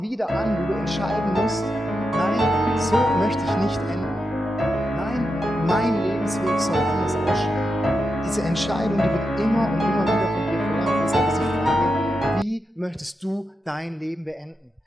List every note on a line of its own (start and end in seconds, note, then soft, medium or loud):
0.28 1.33 C#2 soft
0.28 1.06 E4 soft
0.28 1.06 C#5 soft
0.28 1.09 E5 medium
0.43 0.65 G#3 soft
0.56 0.78 C#4 soft
0.70 0.91 G#3 soft
0.83 1.05 E3 soft
0.97 1.18 C#4 soft
1.10 1.32 G#3 soft
1.10 1.35 G#4 soft
1.10 1.36 G#5 medium
1.23 1.36 E3 soft
1.35 2.37 A1 medium
1.35 2.10 A4 medium
1.35 2.10 E5 medium
1.35 2.14 A5 medium
1.49 1.70 E4 soft
1.63 1.83 C#4 soft
1.75 1.96 E4 soft
1.88 2.09 G#3 medium
2.01 2.22 C#4 soft
2.13 2.35 G#3 medium
2.13 2.39 C#5 medium
2.13 2.40 C#6 medium
2.27 2.40 E4 medium
2.39 2.92 F#1 medium
2.39 2.90 A4 medium
2.39 2.90 F#5 medium
2.39 2.93 A5 medium
2.53 2.75 D#4 medium
2.67 2.88 A3 medium
2.80 2.94 D#4 medium
2.93 3.47 G1 medium
2.93 3.45 A#4 medium
2.93 3.44 G5 medium
2.93 3.48 A#5 medium
3.07 3.29 C#4 medium
3.20 3.42 E4 soft
3.34 3.48 C#4 soft
3.47 4.01 G#1 medium
3.47 4.28 G#4 soft
3.47 4.28 E5 soft
3.47 4.32 G#5 medium
3.61 3.84 C#4 soft
3.76 3.98 E4 soft
3.90 4.04 C#4 soft
4.03 4.58 G#1 medium
4.17 4.40 D#4 soft
4.31 4.54 C4 soft
4.45 4.60 D#4 soft
4.58 5.66 C#2 medium
4.58 5.39 E4 soft
4.58 5.39 C#5 medium
4.58 5.42 E5 medium
4.73 4.96 G#3 soft
4.87 5.10 C#4 soft
5.01 5.24 G#3 soft
5.15 5.37 E3 soft
5.29 5.51 C#4 soft
5.42 5.64 G#3 soft
5.42 5.68 G#4 medium
5.42 5.69 G#5 medium
5.56 5.70 E3 soft
5.69 6.71 A1 medium
5.69 6.44 A4 medium
5.69 6.44 E5 medium
5.69 6.47 A5 medium
5.83 6.04 E4 soft
5.95 6.17 C#4 soft
6.09 6.30 E4 soft
6.21 6.42 G#3 medium
6.34 6.55 C#4 soft
6.47 6.69 G#3 medium
6.47 6.72 C#5 medium
6.47 6.73 C#6 medium
6.60 6.74 E4 medium
6.73 7.26 F#1 medium
6.73 7.24 A4 medium
6.73 7.24 F#5 medium
6.73 7.27 A5 medium
6.87 7.09 D#4 medium
7.01 7.22 F#3 medium
7.14 7.28 D#4 medium
7.27 7.83 G#1 medium
7.27 7.80 G#4 medium
7.27 7.80 D#5 medium
7.27 7.84 G#5 medium
7.42 7.64 D#4 medium
7.55 7.78 C4 medium
7.70 7.84 D#4 medium
7.84 8.96 C#2 medium
7.84 8.38 E4 soft
7.84 8.38 C#5 soft
7.84 8.41 E5 medium
7.99 8.22 G#3 soft
8.13 8.36 C#4 soft
8.27 8.50 G#3 soft
8.41 8.64 E3 soft
8.56 8.79 C#4 soft
8.71 8.94 G#3 soft
8.85 8.99 E3 soft
8.98 10.04 C#2 medium
8.98 9.77 E4 medium
8.98 9.77 C#5 medium
8.98 9.80 E5 medium
9.13 9.35 G#3 medium
9.27 9.48 C#4 soft
9.41 9.62 G#3 soft
9.54 9.75 E3 medium
9.67 9.89 C#4 medium
9.80 10.02 G#3 medium
9.80 10.06 G#4 medium
9.80 10.07 G#5 medium
9.94 10.08 E3 soft
10.07 11.10 A1 medium
10.07 10.83 A4 medium
10.07 10.83 E5 medium
10.07 10.86 A5 medium
10.21 10.42 E4 medium
10.35 10.55 C#4 medium
10.47 10.68 E4 medium
10.60 10.81 G#3 medium
10.74 10.95 C#4 medium
10.86 11.08 G#3 medium
10.86 11.12 C#5 medium
10.86 11.13 C#6 medium
11.00 11.13 E4 medium
11.13 11.65 F#1 medium
11.13 11.63 A4 medium
11.13 11.63 F#5 medium
11.13 11.67 A5 medium
11.27 11.48 D#4 medium
11.41 11.62 A3 medium
11.54 11.67 D#4 medium
11.66 12.21 G1 medium
11.66 12.19 A#4 medium
11.66 12.19 G5 medium
11.66 12.22 A#5 medium
11.81 12.03 C#4 medium
11.94 12.17 E4 medium
12.08 12.23 C#4 medium
12.21 12.42 G#1 medium
12.21 12.42 G#4 medium
12.21 12.42 E5 medium
12.21 12.42 G#5 medium
12.37 12.42 C#4 soft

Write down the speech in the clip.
wieder an, wo du entscheiden musst, nein, so möchte ich nicht enden. Nein, mein Lebensweg soll anders ausschauen. Diese Entscheidung, die wird immer und immer wieder von dir verlangt. Und deshalb ist die Frage, wie möchtest du dein Leben beenden?